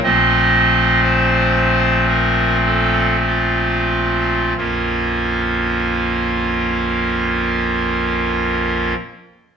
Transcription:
pipe organ
0.03 A#1 A#2 F3 A3 C4 D#5
1.03 C5
2.09 A#4
2.66 A4
3.27 F4
4.57 A#1 F2 F3 A#3 C#4 F4 A#4

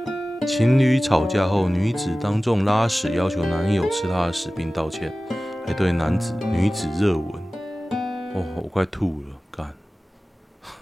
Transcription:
steel-string acoustic guitar
0.06 D3 F4
0.41 D4
1.19 F#3
1.56 E3
1.94 D3
2.31 C3
2.68 C4
3.05 D4
3.43 C3 G4
3.82 A#4
4.19 E4
4.56 C3 E4
4.93 G4
5.30 C4
5.67 C3 C4
6.05 A#2
6.41 A2 G4
6.79 G2 F4
7.53 D4
7.91 G2 B3
8.30 G4

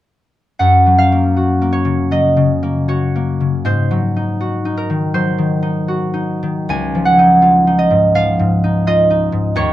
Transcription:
harp
0.59 F#2 F#5
0.86 F#3
0.98 F5
1.12 A#3
1.37 F#4
1.62 A#3
1.73 C#5
1.85 C#3
2.11 F#3 D#5
2.37 C#3
2.63 A#3
2.88 F#4 C#5
3.15 A#3
3.40 C#3
3.65 G#2 C5
3.91 F#3
4.16 D#4
4.41 F#4
4.65 D#4
4.77 A#4
4.90 D#3
5.14 F#3 C5
5.38 D#3
5.62 D#4
5.88 F#4
6.14 D#4
6.43 D#3
6.69 C#2 G#5
6.95 F3
7.05 F#5
7.19 D#4
7.42 F4
7.67 D#4
7.79 D#5
7.91 G#2
8.15 F3 F5
8.39 G#2
8.64 D#4
8.87 F4 D#5
9.10 D#4
9.32 G#2
9.56 D#2 C#5

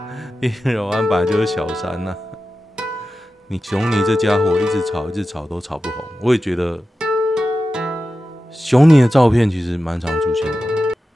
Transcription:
guzheng
Already playing: A2 B2 B4 D5 E5 F#5 A5 B5 D6
0.92 A4
1.27 F#3
1.32 F#4
1.69 E4
2.78 B4
3.67 B5 D6
3.72 F#5 A5
3.80 D5 E5
3.86 B4
3.92 A4
4.30 A4
4.46 D6
4.51 A5 B5
4.56 E5 F#5
4.62 D5
4.67 B4
5.84 B4
7.01 A4
7.37 F#4
7.74 E3 E4
8.90 B4
10.07 A4
10.42 A2
10.46 A4
10.53 A4
10.61 A4
10.69 A4
10.77 A4
10.84 A4
10.90 A4

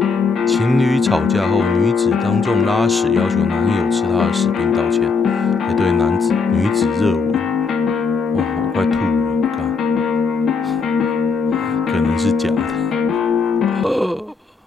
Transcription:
clean electric guitar
0.01 A#2 G3
0.36 A#2 F3
0.53 A#2 F3
1.06 A#2 G3
1.42 A#2 F3
1.59 A#2 F3
2.11 A#2 G3
2.45 A#2 F3
2.63 A#2 F3
3.16 A#2 G3
3.50 A#2 F3
3.67 A#2 F3
4.20 A#2 G3
4.54 A#2 F3
4.72 A#2 F3
5.25 A#2 G3
5.60 A#2 F3
5.78 A#2 F3
6.30 A#2 G3
6.64 A#2 F3
6.81 D#3 A#3
7.34 D#3 C4
7.69 D#3 A#3
7.87 D#3 A#3
8.38 D#3 C4
8.74 D#3 A#3
8.91 D#3 A#3
9.43 D#3 C4
9.78 D#3 A#3
9.97 D#3 A#3
10.47 D#3 C4
10.82 D#3 A#3
11.00 D#3 A#3
11.52 D#3 C4
11.87 D#3 A#3
12.05 D#3 A#3
12.57 D#3 C4
12.91 D#3 A#3
13.09 A#2 F3
13.61 A#2 G3

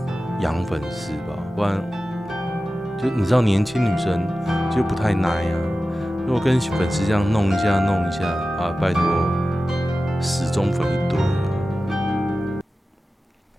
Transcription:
harp
Already playing: C3 F3 A3 C4 F4 G4 F5 G5
0.07 A1 A2 A4 A5
0.27 F3
0.46 A3
0.63 C4
0.81 F4 C5 C6
0.99 C4
1.18 A3
1.37 F3
1.57 A3
1.75 C4
1.92 A3 A4 A5
2.11 F3
2.28 C2 C3 G4 G5
2.47 E3
2.66 G3
2.85 C4
3.02 G3 E4 E5
3.21 E3
3.37 G3
3.56 E3
3.75 G3 F4 F5
3.92 E3
4.10 C4
4.28 G3
4.46 E1 E2 G4 G5
4.66 E3
4.86 G3
5.05 E3
5.26 C4 C5 C6
5.44 G3
5.63 E3
5.82 G3
6.01 E3
6.18 G3
6.35 E3 A#4 A#5
6.54 G3
6.70 D#1 D#2 C5 C6
6.91 D#3
7.10 G3
7.30 D#3
7.50 C4 F5 F6
7.66 G4
7.85 C4
8.04 G4
8.22 C4 D#5 D#6
8.41 G4
8.58 G3
8.77 D#3
8.94 F1 F2 D5 D6
9.14 C3
9.33 F3
9.51 A3
9.68 C4 C5 C6
9.88 F4
10.07 A4
10.27 F4
10.45 A4
10.63 F4
10.81 A3 C5 C6
11.00 F3
11.14 G1 G2 A#4 A#5
11.34 G3
11.51 A#3
11.70 G3
11.87 D#4 G4 G5
12.08 A#3
12.28 G3
12.47 A#3

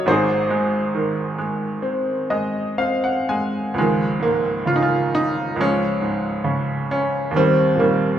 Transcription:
upright piano
Already playing: F#3 A#3 D#4 C#5 D#5 F5
0.06 G#1 G#2 C5
0.10 D#4 G#4
0.50 G#3
0.95 D#3
1.38 G#3
1.82 C4
2.30 G#3 D#5
2.78 C4 F5
3.04 F#5
3.29 G#3 G#5
3.74 C#2
3.78 D#3 F3 G#3
4.20 G#2 A#3
4.66 C#3 F4
4.76 D#4
4.82 F4
5.15 D#4
5.56 C#2
5.60 F3 G#3 C#4
6.01 G#2
6.44 C#3
6.91 C#4
7.31 D#2
7.36 D#3 G3 C4
7.75 A#2 A#3
7.80 D#3 G3

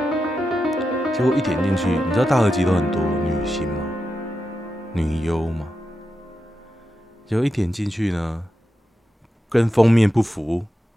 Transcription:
grand piano
0.11 D#4
0.24 D#4
0.37 F4
0.51 F4
0.64 D#4
0.77 C4
0.91 C4
1.05 D#4
1.19 C4
1.32 D#4
1.45 D4
1.58 C4
1.71 C4
1.84 A#3
1.97 C4
2.11 D4
2.24 D#4
2.37 D#4
2.50 F4
2.63 F3 G#3
2.71 C4 F4

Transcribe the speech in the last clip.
结果一点进去，你知道大合集都很多女星嘛，女优嘛，有一点进去呢，跟封面不符，